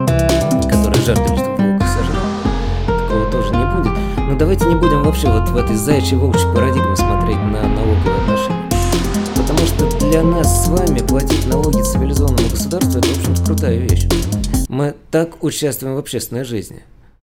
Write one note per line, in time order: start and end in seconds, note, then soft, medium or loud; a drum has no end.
0.00 0.94 G3 medium
0.00 0.50 C4 loud
0.07 0.42 C2 loud
0.07 0.93 C3 loud
0.07 0.39 E3 loud
0.07 closed hi-hat medium
0.19 closed hi-hat medium
0.29 1.37 G4 medium
0.29 snare loud
0.29 closed hi-hat medium
0.41 0.58 E3 loud
0.41 0.71 G3 medium
0.41 closed hi-hat medium
0.51 1.36 C4 loud
0.51 closed hi-hat medium
0.57 0.72 C2 loud
0.62 closed hi-hat medium
0.72 0.96 C2 loud
0.72 1.13 G#3 medium
0.72 1.80 C5 medium
0.72 open hi-hat medium
0.84 closed hi-hat medium
0.94 1.07 C3 loud
0.94 1.81 C3 medium
0.94 snare loud
0.94 closed hi-hat medium
1.05 1.15 C2 loud
1.05 closed hi-hat medium
1.16 1.26 C2 loud
1.16 1.58 G3 medium
1.16 1.33 A#3 medium
1.16 closed hi-hat medium
1.27 1.37 C2 loud
1.27 closed hi-hat medium
1.37 1.80 C4 medium
1.37 1.54 C4 medium
1.59 1.80 G3 medium
1.59 1.76 G3 medium
1.80 2.22 F1 loud
1.80 2.65 F2 medium
1.80 2.11 F4 loud
1.80 downlifter medium
2.02 2.87 F3 medium
2.14 2.43 G4 medium
2.24 3.09 G#3 medium
2.45 2.87 F1 loud
2.45 3.53 C4 medium
2.45 2.86 G#4 medium
2.66 3.51 F2 medium
2.88 3.50 F1 loud
2.88 3.31 F3 medium
2.88 3.05 A#4 medium
3.10 3.95 G#3 medium
3.10 3.27 C5 medium
3.32 3.73 F3 medium
3.32 3.49 C5 medium
3.53 3.98 F1 loud
3.53 4.38 F2 medium
3.53 3.84 F4 loud
3.74 4.60 F3 medium
3.86 4.16 G4 medium
3.96 4.09 G#1 loud
3.96 4.81 G#3 medium
4.08 4.17 F1 medium
4.17 4.62 F1 loud
4.17 5.26 C4 medium
4.17 4.58 G#4 medium
4.39 5.25 F2 medium
4.61 4.72 E1 loud
4.61 5.04 F3 medium
4.61 4.78 A#4 medium
4.72 4.95 F1 loud
4.82 5.68 G#3 medium
4.82 5.00 C5 medium
4.94 5.04 G#1 medium
5.04 5.25 C2 loud
5.04 5.46 F3 medium
5.04 5.21 G#4 medium
5.25 5.60 F1 loud
5.25 6.11 F2 loud
5.25 5.57 F4 loud
5.25 riser medium
5.47 6.32 F3 medium
5.58 5.68 C2 medium
5.58 5.88 G4 medium
5.69 6.54 G#3 medium
5.90 6.32 F2 loud
5.90 6.98 C4 medium
5.90 6.31 G#4 medium
6.12 6.97 F2 medium
6.34 6.96 F2 loud
6.34 6.76 F3 medium
6.34 6.51 A#4 medium
6.55 7.41 G#3 medium
6.55 6.73 C5 medium
6.77 7.18 F3 medium
6.77 6.94 C5 medium
6.98 7.33 F1 loud
6.98 7.84 F2 loud
6.98 7.30 F4 loud
7.20 8.05 F3 medium
7.31 7.49 G#2 medium
7.31 7.62 G4 medium
7.42 8.26 G#3 medium
7.47 7.62 F1 medium
7.63 7.86 F1 loud
7.63 8.71 C4 medium
7.63 8.04 G#4 medium
7.85 8.70 F2 medium
7.85 8.03 F2 loud
8.01 8.17 F1 medium
8.06 8.48 F3 medium
8.06 8.23 A#4 medium
8.18 8.28 F1 loud
8.28 8.71 G#3 medium
8.28 8.45 C5 medium
8.49 8.71 F3 medium
8.49 8.67 G#4 medium
8.71 9.13 F1 loud
8.71 9.56 F2 loud
8.71 9.02 F4 loud
8.71 closed hi-hat medium
8.71 crash loud
8.71 downlifter medium
8.82 closed hi-hat medium
8.92 9.78 F3 medium
8.92 snare loud
8.92 closed hi-hat medium
9.04 9.34 G4 medium
9.04 closed hi-hat medium
9.14 9.99 G#3 loud
9.14 closed hi-hat medium
9.26 closed hi-hat soft
9.36 9.77 F1 loud
9.36 10.44 C4 medium
9.36 9.77 G#4 medium
9.36 closed hi-hat medium
9.47 closed hi-hat soft
9.57 10.42 F2 medium
9.57 snare loud
9.57 closed hi-hat medium
9.69 closed hi-hat medium
9.79 10.41 F1 loud
9.79 10.21 F3 medium
9.79 9.96 A#4 medium
9.79 closed hi-hat medium
9.91 closed hi-hat medium
10.00 10.86 G#3 medium
10.00 10.18 C5 medium
10.00 closed hi-hat medium
10.12 closed hi-hat medium
10.22 10.64 F3 medium
10.22 10.40 C5 medium
10.43 10.88 F1 loud
10.43 11.29 F2 loud
10.43 10.75 F4 loud
10.43 closed hi-hat medium
10.55 closed hi-hat medium
10.65 11.50 F3 medium
10.65 closed hi-hat medium
10.77 11.06 G4 medium
10.77 closed hi-hat medium
10.87 11.00 G#1 loud
10.87 11.72 G#3 medium
10.87 closed hi-hat medium
10.98 11.08 F1 medium
10.98 closed hi-hat soft
11.08 11.53 F1 loud
11.08 12.16 C4 medium
11.08 11.49 G#4 medium
11.08 closed hi-hat medium
11.20 closed hi-hat soft
11.30 12.15 F2 medium
11.30 snare loud
11.30 closed hi-hat medium
11.42 closed hi-hat medium
11.51 11.62 E1 loud
11.51 11.94 F3 medium
11.51 11.69 A#4 medium
11.51 closed hi-hat medium
11.63 11.86 F1 loud
11.63 closed hi-hat medium
11.73 12.59 G#3 medium
11.73 11.90 C5 medium
11.73 closed hi-hat medium
11.85 11.94 G#1 loud
11.85 closed hi-hat medium
11.95 12.16 C2 loud
11.95 12.36 F3 medium
11.95 12.12 G#4 medium
12.16 12.51 F1 loud
12.16 13.02 F2 loud
12.16 closed hi-hat medium
12.28 closed hi-hat medium
12.38 13.23 F3 medium
12.38 snare loud
12.38 closed hi-hat medium
12.49 12.59 C2 loud
12.49 closed hi-hat medium
12.60 13.44 G#3 medium
12.60 closed hi-hat medium
12.71 closed hi-hat soft
12.81 13.23 F2 loud
12.81 13.89 C4 medium
12.81 closed hi-hat medium
12.92 closed hi-hat soft
13.03 13.88 F2 medium
13.03 snare loud
13.03 closed hi-hat medium
13.14 closed hi-hat medium
13.24 13.86 F2 loud
13.24 13.66 F3 medium
13.24 closed hi-hat medium
13.36 closed hi-hat medium
13.46 14.31 G#3 medium
13.46 closed hi-hat medium
13.58 closed hi-hat medium
13.67 14.09 F3 medium
13.89 14.24 F1 loud
13.89 14.66 F2 loud
13.89 closed hi-hat medium
14.00 closed hi-hat medium
14.10 14.66 F3 medium
14.10 snare loud
14.10 closed hi-hat medium
14.22 14.39 G#2 medium
14.22 closed hi-hat medium
14.32 14.66 G#3 medium
14.32 closed hi-hat medium
14.38 14.53 F1 loud
14.44 closed hi-hat medium
14.53 14.66 F1 loud
14.53 14.66 C4 medium
14.53 open hi-hat medium